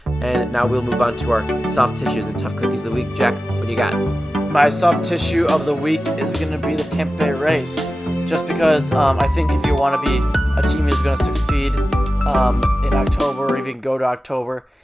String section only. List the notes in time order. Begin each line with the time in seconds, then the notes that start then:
0.06 D2 D3 A3 F#4 A4
2.34 G2 B3 G4 D5
4.63 A2 E3 F#4 C#5
6.92 F2 F3 C4 A4 C5
9.20 F#3 A3 D4
11.49 G3 B3